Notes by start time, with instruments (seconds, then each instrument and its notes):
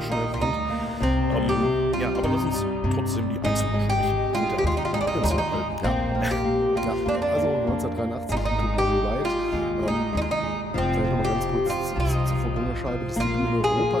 Already playing: upright bass A#1, nylon-string guitar D#4
0.10 nylon-string guitar A#3, bouzouki D#4
0.34 bouzouki F4
0.40 upright bass D2, nylon-string guitar G3, bouzouki D#4
0.70 nylon-string guitar A#3
1.00 upright bass C2, nylon-string guitar C3, bouzouki C4
1.32 nylon-string guitar G3
1.49 bouzouki G4
1.62 nylon-string guitar C3
1.93 nylon-string guitar G3, bouzouki F4
2.15 bouzouki F4
2.23 upright bass G2, nylon-string guitar C3, bouzouki D#4
2.54 nylon-string guitar G3
2.84 upright bass G2, nylon-string guitar C3
3.15 nylon-string guitar G3
3.44 upright bass G#1, nylon-string guitar G#3, bouzouki D#4
3.74 nylon-string guitar G#3
3.90 bouzouki G4
4.03 nylon-string guitar G#3
4.33 nylon-string guitar G#3, bouzouki F4
4.58 bouzouki G4
4.63 upright bass D#2, nylon-string guitar G#3
4.67 bouzouki F4
4.77 bouzouki D#4
4.85 bouzouki F4
4.93 nylon-string guitar G#3, bouzouki D#4
5.01 bouzouki D4
5.07 bouzouki D#4
5.23 upright bass D#2, nylon-string guitar G#3, bouzouki D#4
5.31 bouzouki F4
5.38 bouzouki D#4
5.53 nylon-string guitar G#3
5.83 upright bass A#1, nylon-string guitar A#3, bouzouki C4
6.15 nylon-string guitar A#3
6.31 bouzouki G4
6.45 nylon-string guitar A#3
6.75 nylon-string guitar A#3, bouzouki F4
7.06 upright bass F2, nylon-string guitar A#3, bouzouki D4
7.15 bouzouki C4
7.22 bouzouki D4
7.36 nylon-string guitar A#3
7.67 upright bass F2, nylon-string guitar A#3
7.98 nylon-string guitar A#3
8.29 upright bass G#1, nylon-string guitar G#3, bouzouki D#4
8.37 bouzouki F4
8.45 bouzouki D#4
8.59 nylon-string guitar G#3
8.78 bouzouki G4
8.90 nylon-string guitar G#3
9.21 nylon-string guitar G#3
9.25 bouzouki F4
9.52 upright bass D#2, nylon-string guitar G#3
9.83 nylon-string guitar G#3
9.88 bouzouki D#4
10.13 upright bass D#2, nylon-string guitar G#3
10.17 bouzouki D#4
10.22 bouzouki F4
10.31 bouzouki D#4
10.43 nylon-string guitar G#3
10.74 upright bass F1, nylon-string guitar F3, bouzouki C4
11.04 nylon-string guitar F3
11.25 bouzouki G4
11.35 nylon-string guitar F3
11.66 nylon-string guitar F3, bouzouki F4
11.96 upright bass C2, nylon-string guitar F3
12.00 bouzouki D#4
12.26 nylon-string guitar F3
12.56 upright bass A1, nylon-string guitar F3
12.86 nylon-string guitar F3
13.16 upright bass A#1, nylon-string guitar A#3
13.20 bouzouki F4
13.47 nylon-string guitar A#3
13.64 bouzouki G#4
13.76 nylon-string guitar A#3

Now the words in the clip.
schon erwähnt. Ähm, Ja, aber lass uns trotzdem die einzeln besprechen. Sind ja auch einzelne Alben. Ja. ja, also 1983 Into Glory Ride. Ähm, vielleicht noch mal ganz kurz zu, zu, zur Vorgängerscheibe. Das Debüt in Europa